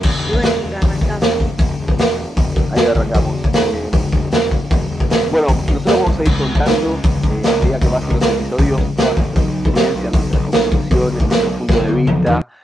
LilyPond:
<<
  \new Staff \with { instrumentName = "Picked electric bass" } { \clef bass \time 4/4 \key b \mixolydian \tempo 4 = 155 e,,4 e,,8 e,,8 e,,8 e,,8 e,,4 | e,,8 e,,8 e,,4 e,,4 e,,8 gis,,8 | e,,4 e,,8 e,,8 e,,8 e,,8 e,,4 | e,,8 e,,8 e,,4 e,,4 e,,8 c,8 |
cis,4 cis,8 cis,8 cis,8 cis,8 cis,4 | cis,8 cis,8 cis,4 cis,4 cis,8 a,,8 | b,,4 b,,8 b,,8 b,,8 b,,8 b,,4 | b,,8 b,,8 b,,4 b,,4 b,,8 dis,8 | }
  \new DrumStaff \with { instrumentName = "Drums" } \drummode { \time 4/4 <cymc bd>8. bd16 <hho sn>4 <hho bd>8 bd8 <hho sn>8 bd8 | <hho bd>8. bd16 <hho sn>4 <hho bd>8 bd8 <hho sn>8 bd8 | <hho bd>8. bd16 <hho sn>4 <hho bd>8 bd8 <hho sn>8 bd8 | <hho bd>8. bd16 <hho sn>4 <hho bd>8 bd8 <hho sn>8 bd8 |
<cymc bd>8. bd16 <hho sn>4 <hho bd>8 bd8 <hho sn>8 bd8 | <hho bd>8. bd16 <hho sn>4 <hho bd>8 bd8 <hho sn>8 bd8 | <hho bd>8. bd16 <hho sn>4 <hho bd>8 bd8 <hho sn>8 bd8 | <hho bd>8. bd16 <hho sn>4 <bd sn>8 tommh8 toml8 tomfh8 | }
>>